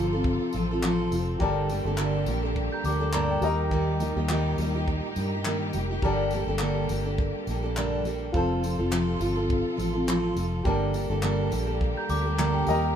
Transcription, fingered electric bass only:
Already playing: G1
0.54 A1
1.11 F1
1.40 G1
1.85 G1
2.26 A#1
2.84 D2
3.41 D#2
4.16 D#2
4.58 D#2
5.16 G2
5.74 F1
6.02 G1
6.47 G1
6.90 G1
7.47 A#1
8.34 F1
8.79 F1
9.20 G1
9.78 A1
10.36 F1
10.65 G1
11.10 G1
11.52 A#1
12.09 D2
12.67 D#2

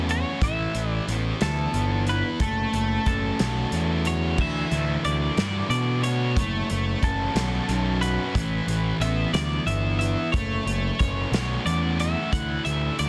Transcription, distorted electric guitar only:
Already playing: A3 C#4
0.09 F#4
0.42 E3
0.74 E3
1.09 B3
1.42 E4
1.74 B3
2.09 E4
2.41 A3
2.75 A3
3.08 C#4
3.40 F#4
3.72 C#4
4.06 F#4
4.39 E3
4.73 A3
5.05 D4
5.38 F#4
5.70 D4
6.04 F#4
6.37 A3
6.70 A3
7.03 C#4
7.35 F#4
7.69 C#4
8.02 F#4
8.34 E3
8.68 E3
9.01 B3
9.34 E4
9.67 B3
10.00 E4
10.33 A3
10.67 A3
11.00 C#4
11.33 F#4
11.66 C#4
12.00 F#4
12.33 E3
12.66 A3
12.99 D4

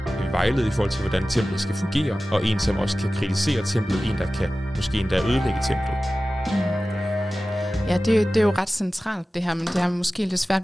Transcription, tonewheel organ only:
0.06 E4 G4 A#4 D5
5.21 E4 G4 A#4 C5

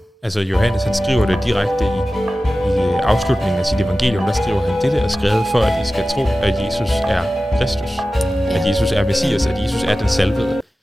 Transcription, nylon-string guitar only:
0.54 G2
0.85 G3 B3 D4
1.18 G3 B3 D4
1.50 D3
1.81 G3 B3 D4
2.14 G3 B3 D4
2.45 D3
2.77 G3 B3 D4
3.08 G3 B3 D4
3.40 D3
3.72 G3 B3 D4
4.04 G3 B3 D4
4.35 E2
4.67 G#3 B3 E4
4.98 G#3 B3 E4
5.30 B2
5.62 G#3 B3 E4
5.93 G#3 B3 E4
6.26 B2
6.57 G#3 B3 E4
6.90 G#3 B3 E4
7.21 B2
7.52 G#3 B3 E4
7.83 G#3 B3 E4
8.15 F#2
8.47 A#3 C#4 F#4
8.78 A#3 C#4 F#4
9.10 C#3
9.42 A#3 C#4 F#4
9.73 A#3 C#4 F#4
10.05 C#3
10.36 A#3 C#4 F#4

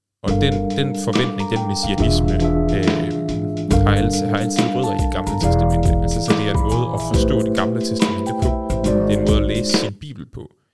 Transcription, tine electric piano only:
0.26 G3 D4 A4 A#4
0.31 F5
1.14 D6
1.41 A#5
1.57 G5
1.83 F5
1.97 E3 D4 F4 G#4
2.02 E5
2.40 E3 D4 F4 G#4
2.44 E5
3.68 G3 D4 A4 A#4
3.73 F5
4.57 F5
4.84 A5
5.27 A#5
5.41 E3 E4 G#4 D5
5.45 F5
6.28 D6
6.55 B5
6.71 G#5
6.98 E5
7.12 A3 E4 G4 B4
7.16 C5
8.00 B5
8.27 G5
8.43 E5
8.70 C5
8.84 G#3 D#4 F#4 C5
8.88 D5

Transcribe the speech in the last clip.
og den, den forventning, den messianisme, øh, har, altid, har altid rødder i det gamle testamente. Altså, så det er en måde at forstå det gamle testamente på. Mm. Det er en måde at læse sin bibel på,